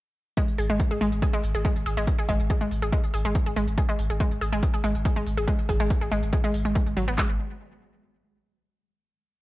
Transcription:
0.37 synth arpeggio sound G#3, kick, closed hi-hat
0.48 closed hi-hat
0.58 sub bass G#1, synth arpeggio sound G#4, open hi-hat
0.70 sub bass G#1, synth arpeggio sound G#3, closed hi-hat
0.80 kick, closed hi-hat
0.91 sub bass G#1, synth arpeggio sound G#4, closed hi-hat
1.01 sub bass G#1, synth arpeggio sound G#3, open hi-hat
1.12 sub bass G#1, closed hi-hat
1.22 synth arpeggio sound G#4, kick, closed hi-hat
1.33 synth arpeggio sound G#3, closed hi-hat
1.44 sub bass G#1, open hi-hat
1.55 sub bass G#1, synth arpeggio sound G#4, closed hi-hat
1.65 synth arpeggio sound G#3, kick, closed hi-hat
1.76 sub bass G#1, closed hi-hat
1.86 sub bass G#1, synth arpeggio sound G#4, open hi-hat
1.97 sub bass G#1, synth arpeggio sound G#3, closed hi-hat
2.07 kick, closed hi-hat
2.19 synth arpeggio sound G#4, closed hi-hat
2.29 sub bass G#1, synth arpeggio sound G#3, kick, open hi-hat
2.40 sub bass G#1, closed hi-hat
2.50 synth arpeggio sound G#4, kick, closed hi-hat
2.61 sub bass G#1, synth arpeggio sound G#3, closed hi-hat
2.71 sub bass G#1, open hi-hat
2.82 sub bass G#1, synth arpeggio sound G#4, closed hi-hat
2.92 synth arpeggio sound G#3, kick, closed hi-hat
3.04 closed hi-hat
3.14 sub bass G#1, synth arpeggio sound G#4, open hi-hat
3.25 sub bass G#1, synth arpeggio sound G#3, closed hi-hat
3.35 kick, closed hi-hat
3.46 sub bass G#1, synth arpeggio sound G#4, closed hi-hat
3.56 sub bass G#1, synth arpeggio sound G#3, open hi-hat
3.68 sub bass G#1, closed hi-hat
3.78 synth arpeggio sound G#4, kick, closed hi-hat
3.89 synth arpeggio sound G#3, closed hi-hat
3.99 sub bass G#1, open hi-hat
4.10 sub bass G#1, synth arpeggio sound G#4, closed hi-hat
4.20 synth arpeggio sound G#3, kick, closed hi-hat
4.31 sub bass G#1, closed hi-hat
4.41 sub bass G#1, synth arpeggio sound G#4, open hi-hat
4.53 sub bass G#1, synth arpeggio sound G#3, closed hi-hat
4.63 kick, closed hi-hat
4.74 synth arpeggio sound G#4, closed hi-hat
4.84 sub bass G#1, synth arpeggio sound G#3, open hi-hat
4.95 sub bass G#1, closed hi-hat
5.05 synth arpeggio sound G#4, kick, closed hi-hat
5.16 sub bass G#1, synth arpeggio sound G#3, closed hi-hat
5.27 sub bass G#1, open hi-hat
5.38 sub bass G#1, synth arpeggio sound G#4, closed hi-hat
5.48 synth arpeggio sound G#3, kick, closed hi-hat
5.59 closed hi-hat
5.69 sub bass G#1, synth arpeggio sound G#4, kick, open hi-hat
5.80 sub bass G#1, synth arpeggio sound G#3, closed hi-hat
5.90 kick, closed hi-hat
6.01 sub bass G#1, synth arpeggio sound G#4, closed hi-hat
6.12 sub bass G#1, synth arpeggio sound G#3, open hi-hat
6.23 sub bass G#1, closed hi-hat
6.33 synth arpeggio sound G#4, kick, closed hi-hat
6.44 synth arpeggio sound G#3, closed hi-hat
6.54 sub bass G#1, open hi-hat
6.65 sub bass G#1, synth arpeggio sound G#3, closed hi-hat
6.75 synth arpeggio sound G#3, kick, closed hi-hat
6.87 sub bass G#1, closed hi-hat
6.97 sub bass G#1, synth arpeggio sound F#3, open hi-hat
7.08 sub bass G#1, synth arpeggio sound B3, closed hi-hat
7.18 sub bass G#1, synth arpeggio sound G#3, kick, clap

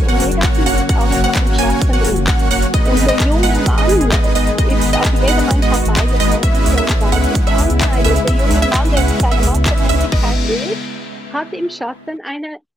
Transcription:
Already playing: analog synth pad C#3 F#3 A#3 F#4
0.08 supersaw synth A#3 C#4 F#4 C#5 F#5, synth pluck F#5, closed hi-hat
0.20 sub bass F#1, open hi-hat
0.31 sub bass F#1, closed hi-hat
0.43 supersaw synth A#3 C#4 F#4 C#5 F#5, synth pluck F#5, kick, clap, closed hi-hat
0.55 closed hi-hat
0.66 sub bass F#1, supersaw synth A#3 C#4 F#4 C#5 F#5, synth pluck F#5, open hi-hat
0.78 closed hi-hat
0.89 supersaw synth A#3 C#4 F#4 C#5 F#5, synth pluck F#5, kick, closed hi-hat
1.01 closed hi-hat
1.12 sub bass F#1, open hi-hat
1.24 supersaw synth A#3 C#4 F#4 C#5 F#5, synth pluck F#5, closed hi-hat
1.35 kick, clap, closed hi-hat
1.47 closed hi-hat
1.58 sub bass F#1, supersaw synth A#3 C#4 F#4 C#5 G#5, synth pluck G#5, open hi-hat
1.70 closed hi-hat
1.82 kick, closed hi-hat
1.93 supersaw synth A#3 C#4 F#4 C#5 F#5, synth pluck F#5, closed hi-hat
2.04 sub bass F#1, open hi-hat
2.16 sub bass F#1, closed hi-hat
2.27 supersaw synth A#3 C#4 F#4 C#5 F#5, synth pluck F#5, kick, clap, closed hi-hat
2.39 closed hi-hat
2.51 sub bass F#1, supersaw synth A#3 C#4 F#4 C#5 F#5, synth pluck F#5, open hi-hat
2.62 closed hi-hat
2.74 analog synth pad D#3 G#3 B3 G#4, supersaw synth G#3 B3 D#4 B4 D#5, synth pluck D#5, kick, closed hi-hat
2.85 closed hi-hat
2.97 sub bass G#1, open hi-hat
3.08 supersaw synth G#3 B3 D#4 B4 D#5, synth pluck D#5, closed hi-hat
3.20 kick, clap, closed hi-hat
3.32 closed hi-hat
3.43 sub bass G#1, supersaw synth G#3 B3 D#4 B4 F#5, synth pluck F#5, open hi-hat
3.55 closed hi-hat
3.66 kick, closed hi-hat
3.78 supersaw synth G#3 B3 D#4 B4 D#5, synth pluck D#5, closed hi-hat
3.89 sub bass G#1, open hi-hat
4.01 sub bass G#1, closed hi-hat
4.12 supersaw synth G#3 B3 D#4 B4 D#5, synth pluck D#5, kick, clap, closed hi-hat
4.24 closed hi-hat
4.35 sub bass G#1, supersaw synth G#3 B3 D#4 B4 D#5, synth pluck D#5, open hi-hat
4.47 closed hi-hat
4.58 supersaw synth G#3 B3 D#4 B4 D#5, analog synth pad F#4, synth pluck D#5, kick, closed hi-hat
4.70 closed hi-hat
4.81 sub bass G#1, open hi-hat
4.93 supersaw synth G#3 B3 D#4 B4 D#5, synth pluck D#5, closed hi-hat
5.04 kick, clap, closed hi-hat
5.16 closed hi-hat
5.28 sub bass G#1, supersaw synth G#3 B3 D#4 B4 F#5, synth pluck F#5, open hi-hat
5.39 closed hi-hat
5.51 kick, closed hi-hat
5.62 supersaw synth G#3 B3 D#4 B4 D#5, synth pluck D#5, closed hi-hat
5.74 sub bass G#1, open hi-hat
5.85 sub bass G#1, closed hi-hat
5.97 supersaw synth G#3 B3 D#4 B4 D#5, synth pluck D#5, kick, clap, closed hi-hat
6.08 closed hi-hat
6.20 sub bass G#1, supersaw synth G#3 B3 D#4 B4 D#5, synth pluck D#5, open hi-hat
6.31 closed hi-hat
6.43 analog synth pad C#3 G#3 E4, supersaw synth G#3 C#4 E4 B4 E5, synth pluck E5, kick, closed hi-hat
6.55 closed hi-hat
6.66 sub bass C#2, open hi-hat
6.77 supersaw synth G#3 C#4 E4 B4 E5, synth pluck E5, closed hi-hat
6.89 kick, clap, closed hi-hat
7.01 closed hi-hat
7.12 sub bass C#2, supersaw synth G#3 C#4 E4 B4 F#5, synth pluck F#5, open hi-hat
7.24 closed hi-hat
7.35 kick, closed hi-hat
7.47 supersaw synth G#3 C#4 E4 B4 E5, synth pluck E5, closed hi-hat
7.58 sub bass C#2, open hi-hat
7.70 sub bass C#2, closed hi-hat
7.81 supersaw synth G#3 C#4 E4 B4 E5, synth pluck E5, kick, clap, closed hi-hat
7.93 closed hi-hat
8.04 sub bass C#2, supersaw synth G#3 C#4 E4 B4 E5, synth pluck E5, open hi-hat
8.16 closed hi-hat
8.27 supersaw synth G#3 C#4 E4 B4 E5, synth pluck E5, kick, closed hi-hat
8.39 closed hi-hat
8.51 sub bass C#2, open hi-hat
8.62 supersaw synth G#3 C#4 E4 B4 E5, synth pluck E5, closed hi-hat
8.74 kick, clap, closed hi-hat
8.85 closed hi-hat
8.97 sub bass C#2, supersaw synth G#3 C#4 E4 B4 F#5, synth pluck F#5, open hi-hat
9.08 closed hi-hat
9.20 kick, closed hi-hat
9.31 supersaw synth G#3 C#4 E4 B4 E5, synth pluck E5, closed hi-hat
9.43 sub bass C#2, open hi-hat
9.54 sub bass C#2, closed hi-hat
9.66 supersaw synth G#3 C#4 E4 B4 E5, synth pluck E5, kick, clap, closed hi-hat
9.78 closed hi-hat
9.89 sub bass C#2, supersaw synth G#3 C#4 E4 B4 E5, synth pluck E5, open hi-hat
10.01 closed hi-hat
10.12 sub bass G#1, supersaw synth G#3 B3 D#4 B4 D#5, synth pluck D#5, kick, crash

